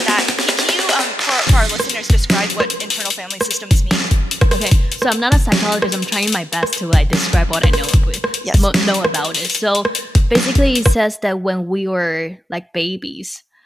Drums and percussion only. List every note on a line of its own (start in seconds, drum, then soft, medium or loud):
0.08 snare loud
0.08 closed hi-hat medium
0.18 snare medium
0.18 closed hi-hat soft
0.28 kick loud
0.28 snare medium
0.28 closed hi-hat medium
0.39 snare medium
0.49 snare medium
0.49 closed hi-hat medium
0.59 snare medium
0.69 kick loud
0.69 snare loud
0.69 closed hi-hat medium
0.79 snare medium
0.89 snare loud
0.89 closed hi-hat medium
0.99 snare medium
1.19 snare medium
1.29 snare medium
1.39 snare medium
1.49 kick loud
1.49 closed hi-hat medium
1.49 crash loud
1.69 closed hi-hat medium
1.80 cross-stick soft
1.90 closed hi-hat medium
2.10 kick medium
2.10 closed hi-hat medium
2.30 snare loud
2.30 closed hi-hat medium
2.50 closed hi-hat medium
2.60 cross-stick medium
2.70 closed hi-hat medium
2.80 closed hi-hat soft
2.90 open hi-hat loud
3.00 closed hi-hat medium
3.05 closed hi-hat medium
3.10 closed hi-hat medium
3.31 closed hi-hat medium
3.41 cross-stick soft
3.51 closed hi-hat medium
3.71 kick medium
3.71 closed hi-hat medium
3.91 snare loud
3.91 closed hi-hat medium
4.11 kick medium
4.11 closed hi-hat medium
4.31 closed hi-hat medium
4.41 kick loud
4.41 cross-stick medium
4.41 closed hi-hat soft
4.51 cross-stick medium
4.51 open hi-hat loud
4.61 closed hi-hat medium
4.66 closed hi-hat medium
4.71 kick loud
4.71 closed hi-hat medium
4.92 closed hi-hat medium
5.02 cross-stick medium
5.12 closed hi-hat medium
5.32 kick medium
5.32 closed hi-hat medium
5.52 snare loud
5.52 closed hi-hat medium
5.72 closed hi-hat medium
5.82 cross-stick medium
5.92 closed hi-hat medium
6.02 closed hi-hat soft
6.12 open hi-hat medium
6.23 closed hi-hat medium
6.27 closed hi-hat medium
6.32 closed hi-hat medium
6.53 closed hi-hat medium
6.63 cross-stick medium
6.73 closed hi-hat medium
6.93 kick medium
6.93 closed hi-hat medium
7.13 snare loud
7.13 closed hi-hat medium
7.33 kick medium
7.33 closed hi-hat soft
7.53 closed hi-hat medium
7.63 kick loud
7.63 cross-stick medium
7.63 closed hi-hat soft
7.73 cross-stick medium
7.73 open hi-hat medium
7.84 closed hi-hat medium
7.89 closed hi-hat medium
7.94 kick loud
7.94 closed hi-hat medium
8.14 closed hi-hat soft
8.24 cross-stick medium
8.34 closed hi-hat medium
8.54 kick medium
8.54 closed hi-hat medium
8.74 snare loud
8.74 closed hi-hat medium
8.94 closed hi-hat medium
9.04 cross-stick medium
9.14 closed hi-hat medium
9.25 closed hi-hat soft
9.35 open hi-hat medium
9.45 closed hi-hat soft
9.50 closed hi-hat medium
9.55 closed hi-hat medium
9.75 closed hi-hat soft
9.85 cross-stick medium
9.95 closed hi-hat medium
10.15 kick medium
10.15 closed hi-hat soft
10.35 snare loud
10.35 closed hi-hat medium
10.55 kick medium
10.55 closed hi-hat soft
10.75 closed hi-hat medium
10.86 kick loud
10.86 cross-stick medium
10.86 closed hi-hat soft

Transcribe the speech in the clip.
That can can you um for for our listeners describe what internal family systems mean? Okay, so I'm not a psychologist. I'm trying my best to like describe what I know about yes. Mo- know about it. So basically, it says that when we were like babies,